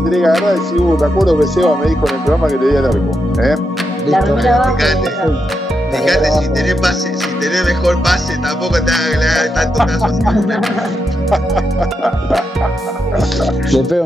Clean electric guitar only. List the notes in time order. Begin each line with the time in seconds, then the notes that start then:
5.07 F5
5.28 D#5
5.49 C#5
5.71 A#4
11.92 F5
12.14 D#5
12.35 C#5
12.56 A#4